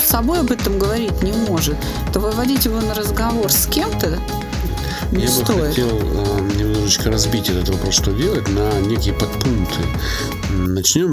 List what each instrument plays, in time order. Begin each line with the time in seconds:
0.00 clean electric guitar D#4
0.09 fm bass C#2, clean electric guitar E3 B3 C#4 G#4, grand piano E3 G#3 B3 C#4 G#4, string section G#4 G#5, kick, closed hi-hat, tambourine, high conga
0.22 clean electric guitar B3 C#4 G#4, closed hi-hat, tambourine
0.34 fm bass B1, grand piano E3 G#3 B3 C#4 G#4, open hi-hat, tambourine
0.47 clean electric guitar B3 C#4 G#4, finger snap, closed hi-hat, tambourine, high conga
0.59 clean electric guitar E3 B3 C#4 G#4, kick, snare, closed hi-hat, tambourine
0.72 closed hi-hat, tambourine
0.83 fm bass C#2, clean electric guitar E3 B3 C#4 G#4, open hi-hat, tambourine, low conga
0.96 clean electric guitar B3 C#4 G#4, closed hi-hat, tambourine, high conga
1.08 fm bass C#2, grand piano E3 G#3 B3 C#4 G#4, kick, closed hi-hat, tambourine
1.21 fm bass C#2, grand piano E3 G#3 B3 C#4 G#4, clean electric guitar B3 C#4 G#4, finger snap, closed hi-hat, tambourine
1.32 clean electric guitar E3 B3 C#4 G#4, grand piano E3 G#3 B3 C#4 G#4, open hi-hat, tambourine, high conga
1.45 fm bass G#2, clean electric guitar B3 C#4 G#4, closed hi-hat, tambourine
1.57 fm bass B2, clean electric guitar E3 B3 C#4 G#4, kick, snare, closed hi-hat, tambourine
1.70 grand piano D#3 A3 B3 C#4 G#4, clean electric guitar B3 C#4 G#4, closed hi-hat, tambourine, high conga
1.81 fm bass B1, clean electric guitar D#3 A3 C#4 G#4, finger snap, open hi-hat, tambourine, low conga
1.94 fm bass B1, closed hi-hat, tambourine
2.06 fm bass B1, clean electric guitar D#3 A3 C#4 G#4, grand piano D#3 A3 B3 C#4 G#4, kick, closed hi-hat, tambourine, high conga
2.19 clean electric guitar A3 C#4 G#4, closed hi-hat, tambourine
2.31 fm bass A1, grand piano D#3 A3 B3 C#4 G#4, open hi-hat, tambourine
2.44 clean electric guitar A3 C#4 G#4, finger snap, closed hi-hat, tambourine, high conga
2.56 clean electric guitar D#3 A3 C#4 G#4, kick, snare, closed hi-hat, tambourine
2.69 closed hi-hat, tambourine
2.80 fm bass B1, clean electric guitar D#3 A3 C#4 G#4, open hi-hat, tambourine, low conga
2.93 clean electric guitar A3 C#4 G#4, closed hi-hat, tambourine, high conga
3.05 fm bass E2, clean electric guitar D#3 B3 D#4 G#4, grand piano E3 G#3 B3 D#4 G#4, kick, closed hi-hat, tambourine
3.17 fm bass B1, grand piano E3 G#3 B3 D#4 G#4, clean electric guitar B3 D#4 G#4, finger snap, closed hi-hat, tambourine
3.29 clean electric guitar D#3 B3 D#4 G#4, grand piano E3 G#3 B3 D#4 G#4, snare, open hi-hat, tambourine, high conga, low conga
3.42 fm bass C#3, clean electric guitar B3 D#4 G#4, closed hi-hat, tambourine
3.54 fm bass E2, clean electric guitar D#3 B3 D#4 G#4, kick, snare, closed hi-hat, tambourine
3.67 grand piano E3 G#3 B3 D#4 G#4, clean electric guitar B3 D#4 G#4, closed hi-hat, tambourine, high conga
3.78 fm bass G#2, clean electric guitar D#3 B3 D#4 G#4, finger snap, open hi-hat, tambourine
3.92 fm bass G#2, closed hi-hat, tambourine
4.03 fm bass C#2, clean electric guitar E3 B3 C#4 G#4, grand piano E3 G#3 B3 C#4 G#4, kick, closed hi-hat, tambourine, high conga
4.16 clean electric guitar B3 C#4 G#4, closed hi-hat, tambourine
4.27 fm bass B1, grand piano E3 G#3 B3 C#4 G#4, open hi-hat, tambourine
4.40 clean electric guitar B3 C#4 G#4, finger snap, closed hi-hat, tambourine, high conga
4.52 clean electric guitar E3 B3 C#4 G#4, kick, snare, closed hi-hat, tambourine
4.66 closed hi-hat, tambourine
4.77 fm bass C#2, clean electric guitar E3 B3 C#4 G#4, open hi-hat, tambourine, low conga
4.90 clean electric guitar B3 C#4 G#4, closed hi-hat, tambourine, high conga
5.02 fm bass C#2, grand piano E3 G#3 B3 C#4 G#4, kick, closed hi-hat, tambourine
5.14 fm bass C#2, grand piano E3 G#3 B3 C#4 G#4, clean electric guitar B3 C#4 G#4, finger snap, closed hi-hat, tambourine
5.26 clean electric guitar E3 B3 C#4 G#4, grand piano E3 G#3 B3 C#4 G#4, open hi-hat, tambourine, high conga
5.39 fm bass G#2, clean electric guitar B3 C#4 G#4, closed hi-hat, tambourine
5.51 fm bass B2, clean electric guitar E3 B3 C#4 G#4, kick, snare, closed hi-hat, tambourine
5.64 grand piano D#3 A3 B3 C#4 G#4, clean electric guitar B3 C#4 G#4, closed hi-hat, tambourine, high conga
5.75 fm bass B1, clean electric guitar D#3 A3 C#4 G#4, finger snap, open hi-hat, tambourine, low conga
5.89 fm bass B1, closed hi-hat, tambourine
6.00 fm bass B1, clean electric guitar D#3 A3 C#4 G#4, grand piano D#3 A3 B3 C#4 G#4, kick, closed hi-hat, tambourine, high conga
6.13 clean electric guitar A3 C#4 G#4, closed hi-hat, tambourine
6.25 fm bass A1, grand piano D#3 A3 B3 C#4 G#4, open hi-hat, tambourine
6.38 clean electric guitar A3 C#4 G#4, finger snap, closed hi-hat, tambourine, high conga
6.50 clean electric guitar D#3 A3 C#4 G#4, kick, snare, closed hi-hat, tambourine
6.62 closed hi-hat, tambourine
6.73 fm bass B1, clean electric guitar D#3 A3 C#4 G#4, open hi-hat, tambourine, low conga
6.87 clean electric guitar A3 C#4 G#4, closed hi-hat, tambourine, high conga
6.99 fm bass E2, clean electric guitar E3 B3 D#4 G#4, grand piano E3 G#3 B3 D#4 G#4, kick, closed hi-hat, tambourine
7.12 fm bass B1, grand piano E3 G#3 B3 D#4 G#4, clean electric guitar B3 D#4 G#4, finger snap, open hi-hat, tambourine
7.23 grand piano E3 G#3 B3 D#4 G#4, clean electric guitar E3 B3 D#4 G#4, snare, open hi-hat, tambourine, high conga, low conga
7.36 clean electric guitar B3 D#4 G#4, closed hi-hat, tambourine
7.48 clean electric guitar E3 B3 D#4 G#4, kick, snare, closed hi-hat, tambourine
7.61 fm bass B1, grand piano E3 G#3 B3 D#4 G#4, clean electric guitar B3 D#4 G#4, closed hi-hat, tambourine, high conga
7.72 fm bass E1, clean electric guitar E3 B3 D#4 G#4, finger snap, open hi-hat, tambourine
7.86 closed hi-hat
7.97 fm bass C#2, grand piano E3 G#3 B3 C#4 G#4, clean electric guitar E3 B3 C#4 G#4, string section C#5 C#6, kick, closed hi-hat, tambourine, high conga
8.10 clean electric guitar B3 C#4 G#4, closed hi-hat, tambourine
8.21 fm bass B1, grand piano E3 G#3 B3 C#4 G#4, open hi-hat, tambourine
8.35 clean electric guitar B3 C#4 G#4, finger snap, closed hi-hat, tambourine, high conga
8.46 clean electric guitar E3 B3 C#4 G#4, kick, snare, closed hi-hat, tambourine
8.59 closed hi-hat, tambourine
8.71 fm bass C#2, clean electric guitar E3 B3 C#4 G#4, open hi-hat, tambourine, low conga
8.83 clean electric guitar B3 C#4 G#4, closed hi-hat, tambourine, high conga
8.95 fm bass C#2, grand piano E3 G#3 B3 C#4 G#4, kick, closed hi-hat, tambourine
9.08 fm bass C#2, grand piano E3 G#3 B3 C#4 G#4, clean electric guitar B3 C#4 G#4, finger snap, closed hi-hat, tambourine
9.20 clean electric guitar E3 B3 C#4 G#4, grand piano E3 G#3 B3 C#4 G#4, open hi-hat, tambourine, high conga
9.33 fm bass G#2, clean electric guitar B3 C#4 G#4, closed hi-hat, tambourine
9.44 fm bass B2, clean electric guitar E3 B3 C#4 G#4, kick, snare, closed hi-hat, tambourine
9.57 grand piano D#3 A3 B3 C#4 G#4, closed hi-hat, tambourine, high conga
9.69 fm bass B1, clean electric guitar D#3 A3 C#4 G#4, finger snap, open hi-hat, tambourine, low conga
9.82 fm bass B1, closed hi-hat, tambourine
9.93 fm bass B1, clean electric guitar D#3 A3 C#4 G#4, grand piano D#3 A3 B3 C#4 G#4, kick, closed hi-hat, tambourine, high conga
10.06 clean electric guitar A3 C#4 G#4, closed hi-hat, tambourine
10.18 fm bass A1, grand piano D#3 A3 B3 C#4 G#4, open hi-hat, tambourine
10.31 clean electric guitar A3 C#4 G#4, finger snap, closed hi-hat, tambourine, high conga
10.43 clean electric guitar D#3 A3 C#4 G#4, kick, snare, closed hi-hat, tambourine
10.56 closed hi-hat, tambourine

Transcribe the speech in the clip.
с собой об этом говорить не может, то выводить его на разговор с кем-то, не Я стоит. бы хотел э, немножечко разбить этот вопрос, что делать, на некие подпункты. Начнем